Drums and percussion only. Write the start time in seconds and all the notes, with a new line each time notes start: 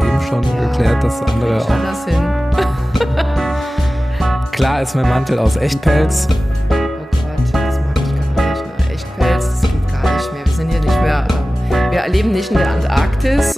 0.01 kick, open hi-hat
0.26 closed hi-hat
0.43 kick, closed hi-hat
0.85 kick, closed hi-hat
1.12 closed hi-hat
1.27 kick, cross-stick, closed hi-hat
1.69 kick, open hi-hat
1.96 closed hi-hat
2.11 kick, closed hi-hat
2.52 kick, closed hi-hat
2.78 closed hi-hat
2.94 kick, cross-stick, closed hi-hat
3.36 kick, open hi-hat
3.62 closed hi-hat
3.78 kick, closed hi-hat
4.20 kick, closed hi-hat
4.46 closed hi-hat
4.61 kick, cross-stick, closed hi-hat
5.03 kick, open hi-hat
5.30 closed hi-hat
5.46 kick, closed hi-hat
5.72 closed hi-hat
5.87 kick, closed hi-hat
6.29 kick, cross-stick, closed hi-hat
6.55 closed hi-hat
6.71 kick, closed hi-hat
7.13 kick, closed hi-hat
7.38 closed hi-hat
7.54 kick, closed hi-hat
7.96 kick, cross-stick, closed hi-hat
8.22 closed hi-hat
8.37 kick, closed hi-hat
8.64 closed hi-hat
8.79 kick, closed hi-hat
9.05 closed hi-hat
9.21 kick, closed hi-hat
9.63 kick, cross-stick, closed hi-hat
9.88 closed hi-hat
10.04 kick, cross-stick, closed hi-hat
10.46 kick, closed hi-hat
10.71 closed hi-hat
10.88 kick, closed hi-hat
11.29 kick, cross-stick, closed hi-hat
11.55 closed hi-hat
11.71 kick, closed hi-hat
12.13 kick, closed hi-hat
12.39 closed hi-hat
12.55 kick, open hi-hat
12.80 closed hi-hat
12.97 kick, cross-stick, closed hi-hat
13.21 closed hi-hat
13.38 kick, closed hi-hat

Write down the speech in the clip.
eben schon Ja. geklärt, dass andere Ich auch. anders hin. Klar ist mein Mantel aus Echtpelz. Oh Gott, das mag ich gar nicht. Ne? Echtpelz, das geht gar nicht mehr. Wir sind hier nicht mehr, ähm, wir erleben nicht in der Antarktis